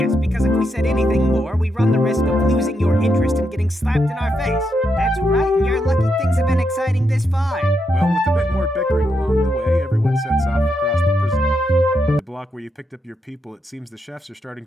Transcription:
0.00 0.14 A3 medium
0.00 0.14 C4 medium
0.00 0.14 D4 medium
0.00 0.14 F4 medium
0.00 0.14 C5 medium
0.13 0.23 D2 loud
0.26 0.36 B1 loud
0.38 0.49 C2 loud
0.38 0.62 A3 loud
0.38 0.62 C4 medium
0.38 0.62 E4 medium
0.38 0.62 G4 medium
0.38 0.62 C5 loud
0.77 0.86 D2 medium
0.77 1.39 A3 medium
0.77 1.39 C4 medium
0.77 1.39 E4 medium
0.77 1.39 G4 medium
0.77 1.40 C5 medium
0.90 1.09 C2 medium
1.15 1.34 C2 loud
1.53 1.63 E2 medium
1.78 1.88 A2 medium
1.78 2.15 A3 medium
1.78 2.15 C4 medium
1.78 2.17 E4 medium
1.78 2.17 G4 medium
1.78 2.16 C5 loud
1.92 2.01 C3 loud
2.16 2.26 D2 loud
2.16 2.67 A3 medium
2.16 2.67 C4 medium
2.16 2.67 D4 medium
2.16 2.67 F4 medium
2.16 2.68 C5 loud
2.29 2.39 C#2 medium
2.42 2.52 D2 loud
2.80 2.93 F2 loud
2.80 3.42 A3 medium
2.80 3.42 C4 medium
2.80 3.42 D4 medium
2.80 3.42 F4 medium
2.80 3.43 C5 loud
2.93 3.18 G2 medium
3.19 3.38 D2 medium
3.57 3.66 F2 medium
3.82 3.92 D2 loud
3.95 4.04 D3 loud
3.95 4.19 F5 medium
3.95 4.19 A5 medium
4.20 4.30 D2 medium
4.20 4.32 E5 medium
4.20 4.32 G5 medium
4.33 4.42 G#1 medium
4.33 4.57 D5 medium
4.33 4.57 F5 medium
4.46 4.55 A1 medium
4.46 4.72 A4 loud
4.72 4.84 C5 loud
4.84 4.93 C2 medium
4.84 4.97 E5 loud
4.96 5.15 A1 medium
4.96 5.14 G5 loud
5.16 5.22 F#4 medium
5.22 5.41 A1 medium
5.22 5.74 G4 loud
5.60 5.69 C2 medium
5.73 5.86 A4 medium
5.85 5.95 E2 medium
5.85 5.99 C5 medium
5.98 6.08 A2 loud
5.98 6.24 E5 medium
6.24 6.33 F2 loud
6.24 6.37 F5 medium
6.36 6.46 E2 medium
6.36 6.84 C5 medium
6.49 6.59 F2 loud
6.87 6.97 G2 medium
7.00 7.19 A2 medium
7.25 7.44 F2 medium
7.51 7.74 D5 loud
7.63 7.73 G2 medium
7.77 7.82 E5 loud
7.89 7.98 F2 medium
7.89 8.02 G5 loud
8.02 8.11 F3 medium
8.02 8.28 A5 loud
8.26 8.36 F2 loud
8.26 8.79 D5 medium
8.39 8.49 B1 medium
8.52 8.61 C2 medium
8.78 8.91 C5 loud
8.90 9.00 D2 medium
8.90 9.03 A4 medium
9.03 9.22 C2 medium
9.03 9.27 G4 medium
9.28 9.47 C2 medium
9.28 9.42 A4 medium
9.41 9.89 C5 medium
9.66 9.76 E2 medium
9.92 10.01 A2 medium
10.05 10.14 C3 loud
10.05 10.40 G5 loud
10.30 10.40 D2 loud
10.39 10.52 C#2 medium
10.39 10.56 F5 medium
10.55 10.65 D2 loud
10.55 10.80 D5 loud
10.81 11.33 D5 loud
10.94 11.03 F2 medium
11.07 11.26 G2 medium
11.32 11.51 D2 medium
11.32 11.93 C5 medium
11.70 11.80 F2 medium
11.92 12.05 D2 medium
11.92 12.19 D5 medium
12.08 12.18 D3 loud

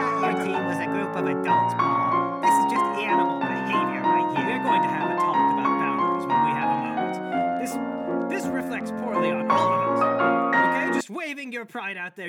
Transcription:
0.00 0.27 A1 medium
0.00 0.22 C#4 soft
0.00 0.22 A4 medium
0.00 0.27 A5 loud
0.00 0.24 C#6 medium
0.23 0.52 F#3 soft
0.23 0.53 C#4 soft
0.23 0.53 A4 medium
0.23 0.55 F#5 medium
0.54 0.85 A1 medium
0.54 1.17 A5 medium
0.86 1.15 C#4 soft
0.86 1.15 A4 soft
1.18 1.46 F#3 soft
1.18 1.47 C#4 soft
1.18 1.47 A4 medium
1.48 1.80 A#1 medium
1.48 1.80 A#5 loud
1.79 2.10 C#4 soft
1.79 2.10 F4 soft
1.79 2.13 C#6 loud
2.12 2.42 F3 soft
2.12 2.42 C#4 soft
2.12 2.42 F4 medium
2.12 2.44 C6 loud
2.43 2.76 C#2 medium
2.43 2.76 A#5 loud
2.76 3.07 C#4 soft
2.76 3.07 F4 soft
2.76 3.10 C6 loud
3.09 3.38 F3 soft
3.09 3.39 C#4 soft
3.09 3.39 F4 medium
3.09 3.41 A#5 medium
3.41 3.73 C2 medium
3.41 3.73 A5 loud
3.72 4.02 D#4 medium
3.72 4.02 F4 medium
3.72 4.05 C6 medium
4.04 4.34 F3 soft
4.04 4.34 D#4 medium
4.04 4.35 F4 soft
4.04 4.37 A#5 loud
4.36 4.68 C2 medium
4.36 4.68 A5 loud
4.67 4.98 D#4 soft
4.67 4.98 F4 medium
4.67 5.01 A#5 loud
5.01 5.30 F3 soft
5.01 5.31 D#4 soft
5.01 5.31 F4 medium
5.01 5.18 A5 loud
5.17 5.33 C6 medium
5.34 5.65 C#2 medium
5.34 5.65 A#5 loud
5.65 5.96 C#4 soft
5.65 5.96 F4 soft
5.65 5.98 C#6 medium
5.98 6.28 F3 soft
5.98 6.28 C#4 soft
5.98 6.29 F4 soft
5.98 6.30 C6 loud
6.30 6.62 D#2 medium
6.30 6.62 A#5 loud
6.61 6.94 C4 soft
6.61 6.95 D#4 soft
6.61 6.97 G#5 medium
6.97 7.30 F#3 soft
6.97 7.31 C4 soft
6.97 7.31 D#4 soft
6.97 7.33 F#5 medium
7.32 7.69 F2 medium
7.32 9.14 F5 medium
7.70 8.04 A#3 soft
7.70 8.04 C#4 soft
8.07 8.40 F3 soft
8.07 8.41 A#3 soft
8.07 8.41 C#4 medium
8.43 8.78 F2 medium
8.79 9.12 A3 soft
8.79 9.12 C4 soft
9.14 9.47 F3 soft
9.14 9.47 A3 soft
9.14 9.48 C4 soft
9.14 9.48 C5 medium
9.14 9.48 A5 medium
9.14 9.50 C6 medium
9.50 9.84 A#1 medium
9.50 9.99 C#5 medium
9.50 9.99 A#5 medium
9.50 10.02 C#6 loud
9.85 10.16 F3 soft
9.85 10.16 A#3 soft
9.85 10.16 C#4 medium
10.01 10.18 D#5 medium
10.01 10.19 D#6 medium
10.19 10.51 F3 soft
10.19 10.51 A#3 medium
10.19 10.51 C#4 medium
10.19 10.52 F5 medium
10.19 10.51 C#6 medium
10.19 10.52 F6 medium
10.53 10.86 F2 medium
10.53 11.01 A#5 medium
10.53 11.01 F6 medium
10.53 11.01 A#6 loud
10.87 11.01 F3 soft
10.87 11.01 A#3 medium
10.87 11.01 C#4 medium

